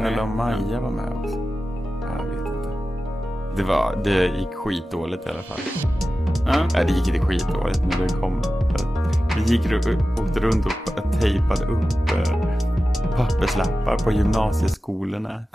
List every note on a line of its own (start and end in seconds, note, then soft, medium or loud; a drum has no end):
0.00 0.27 D#1 medium
0.00 2.01 A#3 medium
0.00 4.45 A#3 medium
0.00 0.45 D#4 medium
0.00 5.80 D#4 medium
0.00 1.15 A#4 medium
0.00 4.45 A#4 medium
0.00 5.80 A#4 medium
0.00 0.25 D#5 medium
0.00 1.84 D#5 medium
0.00 0.27 F#5 medium
0.29 4.45 D#1 medium
0.29 5.80 C#5 medium
0.29 5.82 A#5 medium
0.46 0.97 D#4 medium
0.98 2.53 D#4 medium
1.15 3.22 A#4 medium
1.24 1.29 G#4 medium
1.33 1.38 G#4 medium
1.84 3.92 D#5 medium
2.02 4.09 A#3 loud
2.19 2.40 A#4 medium
2.46 2.94 G#4 medium
2.53 3.05 D#4 medium
3.05 5.83 D#4 medium
3.23 6.00 A#4 medium
3.92 6.30 D#5 medium
4.10 6.87 A#3 medium
5.14 reverse cymbal medium
5.58 snare soft
5.66 snare medium
5.75 mid tom medium
5.83 6.17 D#1 loud
5.83 7.39 D#4 medium
5.83 14.74 D#4 medium
5.83 14.74 A#4 medium
5.83 14.74 D#5 medium
5.83 8.60 F#5 medium
5.83 kick loud
5.83 impact medium
6.01 8.08 A#4 medium
6.01 closed hi-hat medium
6.01 mid tom medium
6.18 6.86 D#2 medium
6.27 mid tom medium
6.35 kick loud
6.35 closed hi-hat medium
6.53 clap loud
6.61 mid tom medium
6.70 8.78 D#5 medium
6.70 closed hi-hat medium
6.79 6.84 G#4 medium
6.87 7.38 A#1 loud
6.87 8.95 A#3 loud
6.87 6.93 G#4 medium
6.87 mid tom medium
7.05 closed hi-hat medium
7.22 kick loud
7.22 mid tom medium
7.39 7.90 D#1 medium
7.39 7.91 D#4 medium
7.39 closed hi-hat medium
7.48 7.69 A#4 medium
7.48 mid tom medium
7.74 kick loud
7.74 closed hi-hat medium
7.83 mid tom medium
7.91 8.60 D#1 loud
7.91 9.47 D#4 medium
7.91 clap loud
8.09 10.17 A#4 medium
8.09 closed hi-hat medium
8.09 mid tom medium
8.43 8.70 C#5 medium
8.43 closed hi-hat medium
8.43 mid tom medium
8.61 8.94 D#1 loud
8.61 11.37 A#5 medium
8.61 kick loud
8.70 mid tom medium
8.78 11.16 D#5 medium
8.78 closed hi-hat medium
8.95 9.64 D#2 loud
8.95 13.11 A#3 loud
9.05 mid tom medium
9.13 kick loud
9.13 closed hi-hat medium
9.30 clap loud
9.30 mid tom medium
9.47 9.99 D#4 medium
9.47 closed hi-hat medium
9.65 10.16 A#1 loud
9.65 mid tom medium
9.83 closed hi-hat medium
9.91 mid tom medium
10.00 11.20 D#4 medium
10.00 kick loud
10.17 10.68 D#1 loud
10.17 12.24 A#4 medium
10.17 closed hi-hat medium
10.26 mid tom soft
10.29 mid tom soft
10.32 mid tom soft
10.52 kick loud
10.52 closed hi-hat medium
10.52 mid tom medium
10.69 clap loud
10.87 closed hi-hat medium
10.87 mid tom medium
11.04 11.37 C#2 loud
11.13 mid tom medium
11.21 11.55 D#4 loud
11.21 kick medium
11.21 closed hi-hat medium
11.38 11.72 D#1 loud
11.38 14.15 F#5 medium
11.38 kick loud
11.55 12.07 D#4 medium
11.55 closed hi-hat medium
11.55 mid tom medium
11.73 12.41 D#2 loud
11.82 mid tom medium
11.90 kick loud
11.90 closed hi-hat medium
12.08 13.63 D#4 medium
12.08 clap loud
12.17 mid tom medium
12.25 14.32 A#4 medium
12.25 closed hi-hat medium
12.33 12.39 G#4 medium
12.42 12.93 A#1 loud
12.42 12.48 G#4 medium
12.42 mid tom medium
12.60 closed hi-hat medium
12.77 kick loud
12.77 mid tom medium
12.94 13.45 D#1 loud
12.94 14.74 D#5 medium
12.94 closed hi-hat medium
13.04 mid tom medium
13.12 14.74 A#3 loud
13.29 13.50 A#4 loud
13.29 kick medium
13.29 closed hi-hat medium
13.39 mid tom medium
13.47 14.15 D#1 loud
13.47 clap loud
13.55 14.04 G#4 medium
13.64 14.15 D#4 medium
13.64 closed hi-hat medium
13.64 mid tom medium
13.99 closed hi-hat medium
13.99 mid tom medium
14.16 14.49 D#1 loud
14.16 14.74 D#4 medium
14.16 14.74 A#5 medium
14.16 kick loud
14.25 mid tom medium
14.33 14.74 A#4 medium
14.33 closed hi-hat medium
14.51 14.74 D#2 loud
14.60 mid tom medium
14.68 kick loud
14.68 closed hi-hat medium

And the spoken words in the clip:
eller om Maja var med också. Ja, Jag vet inte. Det, var, det gick skitdåligt i alla fall. Ja. det gick inte skitdåligt men det kom. Så att vi gick, åkte runt och tejpade upp eh, papperslappar på gymnasieskolorna.